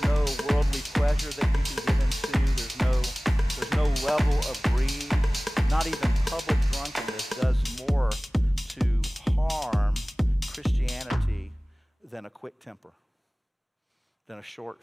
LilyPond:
\new DrumStaff \with { instrumentName = "Drums" } \drummode { \time 4/4 \tempo 4 = 130 <hc hh bd cymr ss tamb>16 cymr16 <hho cymr tamb>16 <hh cymr ss>16 <hc hh bd cymr tamb>16 <cymr tamb>16 <hho cymr tamb>16 <hh cymr tamb>16 <hc hh bd cymr tamb>16 <cymr tamb>16 <hho cymr tamb>16 <hh cymr tamb>16 <hc hh bd cymr tamb>16 <cymr ss>16 <hho cymr tamb>16 <hh cymr ss tamb>16 | <hc hh bd cymr ss tamb>16 cymr16 <hho cymr tamb>16 <hh cymr ss tamb>16 <hc hh bd cymr>16 <cymr tamb>16 <hho cymr tamb>16 <hh cymr tamb>16 <hc hh bd cymr tamb>16 <cymr tamb>16 <hho cymr tamb>16 <hh cymr tamb>16 <hc hho bd cymr tamb>16 <cymr ss>16 <hho cymr tamb>16 <hh cymr ss tamb>16 | <hc hh bd cymr ss tamb>16 cymr16 <hho cymr tamb>16 <hh cymr ss tamb>16 <hc hh bd cymr tamb>16 <cymr tamb>16 <hho cymr tamb>16 <hh cymr tamb>16 <hc hh bd cymr tamb>16 <cymr tamb>16 <hho cymr tamb>16 <hh cymr tamb>16 <hc hh bd cymr tamb>16 <cymr ss>16 <hho cymr tamb>16 <hh cymr ss tamb>16 | <hc hh bd cymr ss tamb>16 <hho cymr tamb>16 <hho cymr tamb>16 <hh cymr ss tamb>16 <hc hh bd cymr tamb>16 <cymr tamb>16 <hho cymr ss tamb>16 <hh cymr tamb>16 <hc hh bd cymr tamb>16 <cymr tamb>16 <hho cymr tamb>16 <hh cymr tamb>16 <hc hho cymr tamb>16 <cymr ss>16 <hho cymr tamb>16 <hh cymr ss tamb>16 |
<hh bd>8 hho16 hh16 <hh bd>8 hho16 hh16 <hh bd>8 hho16 hh16 <hh bd>8 hho16 hh16 | <hh bd>8 hho16 hh16 <hh bd>8 hho16 hh16 <hh bd>8 hho16 hh16 <hh bd>8 hho16 hh16 | <hc bd tomfh>4 r4 r4 r4 | r4 r4 r4 r4 | }